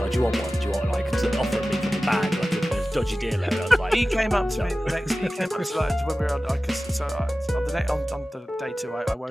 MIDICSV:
0, 0, Header, 1, 6, 480
1, 0, Start_track
1, 0, Key_signature, 3, "minor"
1, 0, Tempo, 397351
1, 1364, Time_signature, 4, 2, 24, 8
1, 11058, End_track
2, 0, Start_track
2, 0, Title_t, "Synth pluck"
2, 0, Program_c, 0, 84
2, 0, Note_on_c, 0, 77, 85
2, 354, Note_off_c, 0, 77, 0
2, 1364, Note_on_c, 0, 73, 101
2, 2276, Note_off_c, 0, 73, 0
2, 11058, End_track
3, 0, Start_track
3, 0, Title_t, "Grand piano"
3, 0, Program_c, 1, 0
3, 0, Note_on_c, 1, 71, 83
3, 378, Note_off_c, 1, 71, 0
3, 399, Note_on_c, 1, 73, 78
3, 853, Note_off_c, 1, 73, 0
3, 882, Note_on_c, 1, 74, 81
3, 1071, Note_off_c, 1, 74, 0
3, 1122, Note_on_c, 1, 73, 86
3, 1311, Note_off_c, 1, 73, 0
3, 1363, Note_on_c, 1, 71, 107
3, 1551, Note_off_c, 1, 71, 0
3, 1613, Note_on_c, 1, 74, 84
3, 1798, Note_off_c, 1, 74, 0
3, 1848, Note_on_c, 1, 73, 96
3, 2297, Note_off_c, 1, 73, 0
3, 2566, Note_on_c, 1, 69, 89
3, 2753, Note_off_c, 1, 69, 0
3, 2802, Note_on_c, 1, 71, 84
3, 2991, Note_off_c, 1, 71, 0
3, 3040, Note_on_c, 1, 71, 87
3, 3230, Note_off_c, 1, 71, 0
3, 3277, Note_on_c, 1, 73, 115
3, 3467, Note_off_c, 1, 73, 0
3, 3522, Note_on_c, 1, 69, 82
3, 3711, Note_off_c, 1, 69, 0
3, 3764, Note_on_c, 1, 68, 77
3, 4215, Note_off_c, 1, 68, 0
3, 4237, Note_on_c, 1, 69, 86
3, 4692, Note_off_c, 1, 69, 0
3, 4729, Note_on_c, 1, 71, 84
3, 4915, Note_off_c, 1, 71, 0
3, 4963, Note_on_c, 1, 69, 81
3, 5152, Note_off_c, 1, 69, 0
3, 5205, Note_on_c, 1, 66, 118
3, 5393, Note_off_c, 1, 66, 0
3, 5445, Note_on_c, 1, 69, 76
3, 5633, Note_off_c, 1, 69, 0
3, 5685, Note_on_c, 1, 68, 88
3, 6136, Note_off_c, 1, 68, 0
3, 6165, Note_on_c, 1, 66, 73
3, 6616, Note_off_c, 1, 66, 0
3, 6652, Note_on_c, 1, 68, 93
3, 6837, Note_off_c, 1, 68, 0
3, 6881, Note_on_c, 1, 69, 83
3, 7070, Note_off_c, 1, 69, 0
3, 7123, Note_on_c, 1, 77, 101
3, 7312, Note_off_c, 1, 77, 0
3, 7367, Note_on_c, 1, 73, 76
3, 7554, Note_off_c, 1, 73, 0
3, 7609, Note_on_c, 1, 71, 77
3, 8058, Note_off_c, 1, 71, 0
3, 8078, Note_on_c, 1, 73, 78
3, 8532, Note_off_c, 1, 73, 0
3, 8561, Note_on_c, 1, 74, 81
3, 8750, Note_off_c, 1, 74, 0
3, 8802, Note_on_c, 1, 73, 82
3, 8991, Note_off_c, 1, 73, 0
3, 9042, Note_on_c, 1, 71, 104
3, 9231, Note_off_c, 1, 71, 0
3, 9292, Note_on_c, 1, 74, 82
3, 9477, Note_off_c, 1, 74, 0
3, 9528, Note_on_c, 1, 73, 92
3, 9977, Note_off_c, 1, 73, 0
3, 10247, Note_on_c, 1, 69, 85
3, 10434, Note_off_c, 1, 69, 0
3, 10483, Note_on_c, 1, 71, 82
3, 10671, Note_off_c, 1, 71, 0
3, 10721, Note_on_c, 1, 71, 85
3, 10910, Note_off_c, 1, 71, 0
3, 10958, Note_on_c, 1, 73, 118
3, 11058, Note_off_c, 1, 73, 0
3, 11058, End_track
4, 0, Start_track
4, 0, Title_t, "String section"
4, 0, Program_c, 2, 48
4, 0, Note_on_c, 2, 49, 81
4, 0, Note_on_c, 2, 53, 72
4, 0, Note_on_c, 2, 54, 73
4, 0, Note_on_c, 2, 65, 89
4, 1316, Note_off_c, 2, 49, 0
4, 1316, Note_off_c, 2, 54, 0
4, 1345, Note_off_c, 2, 53, 0
4, 1345, Note_off_c, 2, 65, 0
4, 1365, Note_on_c, 2, 50, 80
4, 1365, Note_on_c, 2, 59, 71
4, 1365, Note_on_c, 2, 61, 71
4, 1365, Note_on_c, 2, 66, 87
4, 3265, Note_off_c, 2, 59, 0
4, 3265, Note_off_c, 2, 61, 0
4, 3265, Note_off_c, 2, 66, 0
4, 3266, Note_off_c, 2, 50, 0
4, 11058, End_track
5, 0, Start_track
5, 0, Title_t, "808-style bass"
5, 0, Program_c, 3, 38
5, 0, Note_on_c, 3, 37, 110
5, 150, Note_off_c, 3, 37, 0
5, 165, Note_on_c, 3, 37, 104
5, 625, Note_off_c, 3, 37, 0
5, 645, Note_on_c, 3, 37, 106
5, 997, Note_off_c, 3, 37, 0
5, 1011, Note_on_c, 3, 37, 103
5, 1350, Note_off_c, 3, 37, 0
5, 1364, Note_on_c, 3, 35, 115
5, 2756, Note_off_c, 3, 35, 0
5, 3284, Note_on_c, 3, 30, 113
5, 3637, Note_off_c, 3, 30, 0
5, 3650, Note_on_c, 3, 30, 105
5, 3990, Note_off_c, 3, 30, 0
5, 4004, Note_on_c, 3, 42, 102
5, 4465, Note_off_c, 3, 42, 0
5, 4484, Note_on_c, 3, 30, 100
5, 4837, Note_off_c, 3, 30, 0
5, 4851, Note_on_c, 3, 30, 105
5, 5190, Note_off_c, 3, 30, 0
5, 5204, Note_on_c, 3, 30, 112
5, 5557, Note_off_c, 3, 30, 0
5, 5571, Note_on_c, 3, 30, 106
5, 6371, Note_off_c, 3, 30, 0
5, 7011, Note_on_c, 3, 30, 105
5, 7117, Note_off_c, 3, 30, 0
5, 7124, Note_on_c, 3, 37, 111
5, 7477, Note_off_c, 3, 37, 0
5, 7492, Note_on_c, 3, 37, 104
5, 7830, Note_off_c, 3, 37, 0
5, 7845, Note_on_c, 3, 37, 103
5, 8305, Note_off_c, 3, 37, 0
5, 8324, Note_on_c, 3, 37, 99
5, 8677, Note_off_c, 3, 37, 0
5, 8692, Note_on_c, 3, 37, 100
5, 9030, Note_off_c, 3, 37, 0
5, 9044, Note_on_c, 3, 35, 111
5, 9397, Note_off_c, 3, 35, 0
5, 9412, Note_on_c, 3, 35, 105
5, 9981, Note_off_c, 3, 35, 0
5, 10964, Note_on_c, 3, 30, 108
5, 11058, Note_off_c, 3, 30, 0
5, 11058, End_track
6, 0, Start_track
6, 0, Title_t, "Drums"
6, 164, Note_on_c, 9, 42, 78
6, 285, Note_off_c, 9, 42, 0
6, 405, Note_on_c, 9, 38, 125
6, 405, Note_on_c, 9, 42, 50
6, 469, Note_off_c, 9, 42, 0
6, 469, Note_on_c, 9, 42, 59
6, 525, Note_off_c, 9, 38, 0
6, 532, Note_off_c, 9, 42, 0
6, 532, Note_on_c, 9, 42, 68
6, 588, Note_off_c, 9, 42, 0
6, 588, Note_on_c, 9, 42, 79
6, 649, Note_off_c, 9, 42, 0
6, 649, Note_on_c, 9, 42, 82
6, 769, Note_off_c, 9, 42, 0
6, 889, Note_on_c, 9, 42, 96
6, 1010, Note_off_c, 9, 42, 0
6, 1129, Note_on_c, 9, 42, 75
6, 1250, Note_off_c, 9, 42, 0
6, 1364, Note_on_c, 9, 42, 86
6, 1365, Note_on_c, 9, 38, 67
6, 1485, Note_off_c, 9, 42, 0
6, 1486, Note_off_c, 9, 38, 0
6, 1492, Note_on_c, 9, 38, 59
6, 1604, Note_off_c, 9, 38, 0
6, 1604, Note_on_c, 9, 38, 70
6, 1605, Note_on_c, 9, 42, 85
6, 1725, Note_off_c, 9, 38, 0
6, 1726, Note_off_c, 9, 42, 0
6, 1732, Note_on_c, 9, 38, 61
6, 1838, Note_on_c, 9, 42, 88
6, 1845, Note_off_c, 9, 38, 0
6, 1845, Note_on_c, 9, 38, 78
6, 1959, Note_off_c, 9, 42, 0
6, 1965, Note_off_c, 9, 38, 0
6, 1972, Note_on_c, 9, 38, 69
6, 2083, Note_on_c, 9, 42, 78
6, 2085, Note_off_c, 9, 38, 0
6, 2085, Note_on_c, 9, 38, 85
6, 2204, Note_off_c, 9, 42, 0
6, 2205, Note_off_c, 9, 38, 0
6, 2211, Note_on_c, 9, 38, 76
6, 2322, Note_on_c, 9, 42, 84
6, 2324, Note_off_c, 9, 38, 0
6, 2324, Note_on_c, 9, 38, 97
6, 2443, Note_off_c, 9, 42, 0
6, 2445, Note_off_c, 9, 38, 0
6, 2451, Note_on_c, 9, 38, 81
6, 2564, Note_off_c, 9, 38, 0
6, 2564, Note_on_c, 9, 38, 99
6, 2564, Note_on_c, 9, 42, 76
6, 2685, Note_off_c, 9, 38, 0
6, 2685, Note_off_c, 9, 42, 0
6, 2691, Note_on_c, 9, 38, 85
6, 2691, Note_on_c, 9, 42, 43
6, 2804, Note_off_c, 9, 38, 0
6, 2804, Note_on_c, 9, 38, 106
6, 2808, Note_off_c, 9, 42, 0
6, 2808, Note_on_c, 9, 42, 93
6, 2924, Note_off_c, 9, 38, 0
6, 2929, Note_off_c, 9, 42, 0
6, 2931, Note_on_c, 9, 38, 93
6, 3044, Note_off_c, 9, 38, 0
6, 3044, Note_on_c, 9, 38, 113
6, 3048, Note_on_c, 9, 42, 78
6, 3165, Note_off_c, 9, 38, 0
6, 3169, Note_off_c, 9, 42, 0
6, 3171, Note_on_c, 9, 38, 101
6, 3284, Note_on_c, 9, 42, 85
6, 3284, Note_on_c, 9, 49, 97
6, 3292, Note_off_c, 9, 38, 0
6, 3405, Note_off_c, 9, 42, 0
6, 3405, Note_off_c, 9, 49, 0
6, 3525, Note_on_c, 9, 42, 87
6, 3646, Note_off_c, 9, 42, 0
6, 3758, Note_on_c, 9, 42, 78
6, 3879, Note_off_c, 9, 42, 0
6, 4003, Note_on_c, 9, 42, 77
6, 4124, Note_off_c, 9, 42, 0
6, 4244, Note_on_c, 9, 38, 118
6, 4244, Note_on_c, 9, 42, 46
6, 4308, Note_off_c, 9, 42, 0
6, 4308, Note_on_c, 9, 42, 57
6, 4364, Note_off_c, 9, 38, 0
6, 4372, Note_off_c, 9, 42, 0
6, 4372, Note_on_c, 9, 42, 65
6, 4428, Note_off_c, 9, 42, 0
6, 4428, Note_on_c, 9, 42, 76
6, 4489, Note_off_c, 9, 42, 0
6, 4489, Note_on_c, 9, 42, 79
6, 4610, Note_off_c, 9, 42, 0
6, 4729, Note_on_c, 9, 42, 90
6, 4850, Note_off_c, 9, 42, 0
6, 4969, Note_on_c, 9, 42, 75
6, 5089, Note_off_c, 9, 42, 0
6, 5204, Note_on_c, 9, 42, 85
6, 5325, Note_off_c, 9, 42, 0
6, 5445, Note_on_c, 9, 42, 82
6, 5566, Note_off_c, 9, 42, 0
6, 5678, Note_on_c, 9, 42, 83
6, 5799, Note_off_c, 9, 42, 0
6, 5924, Note_on_c, 9, 42, 77
6, 6044, Note_off_c, 9, 42, 0
6, 6162, Note_on_c, 9, 42, 82
6, 6164, Note_on_c, 9, 38, 119
6, 6283, Note_off_c, 9, 42, 0
6, 6285, Note_off_c, 9, 38, 0
6, 6404, Note_on_c, 9, 42, 75
6, 6468, Note_off_c, 9, 42, 0
6, 6468, Note_on_c, 9, 42, 65
6, 6531, Note_off_c, 9, 42, 0
6, 6531, Note_on_c, 9, 42, 55
6, 6587, Note_off_c, 9, 42, 0
6, 6587, Note_on_c, 9, 42, 45
6, 6648, Note_off_c, 9, 42, 0
6, 6648, Note_on_c, 9, 42, 90
6, 6769, Note_off_c, 9, 42, 0
6, 6888, Note_on_c, 9, 46, 58
6, 7009, Note_off_c, 9, 46, 0
6, 7124, Note_on_c, 9, 42, 86
6, 7244, Note_off_c, 9, 42, 0
6, 7365, Note_on_c, 9, 42, 86
6, 7486, Note_off_c, 9, 42, 0
6, 7597, Note_on_c, 9, 42, 77
6, 7718, Note_off_c, 9, 42, 0
6, 7843, Note_on_c, 9, 42, 80
6, 7964, Note_off_c, 9, 42, 0
6, 8084, Note_on_c, 9, 38, 122
6, 8084, Note_on_c, 9, 42, 48
6, 8147, Note_off_c, 9, 42, 0
6, 8147, Note_on_c, 9, 42, 57
6, 8204, Note_off_c, 9, 38, 0
6, 8211, Note_off_c, 9, 42, 0
6, 8211, Note_on_c, 9, 42, 68
6, 8267, Note_off_c, 9, 42, 0
6, 8267, Note_on_c, 9, 42, 76
6, 8328, Note_off_c, 9, 42, 0
6, 8328, Note_on_c, 9, 42, 83
6, 8448, Note_off_c, 9, 42, 0
6, 8568, Note_on_c, 9, 42, 92
6, 8689, Note_off_c, 9, 42, 0
6, 8808, Note_on_c, 9, 42, 74
6, 8929, Note_off_c, 9, 42, 0
6, 9044, Note_on_c, 9, 42, 86
6, 9165, Note_off_c, 9, 42, 0
6, 9285, Note_on_c, 9, 42, 79
6, 9406, Note_off_c, 9, 42, 0
6, 9518, Note_on_c, 9, 42, 86
6, 9639, Note_off_c, 9, 42, 0
6, 9763, Note_on_c, 9, 42, 78
6, 9884, Note_off_c, 9, 42, 0
6, 10964, Note_on_c, 9, 42, 89
6, 11058, Note_off_c, 9, 42, 0
6, 11058, End_track
0, 0, End_of_file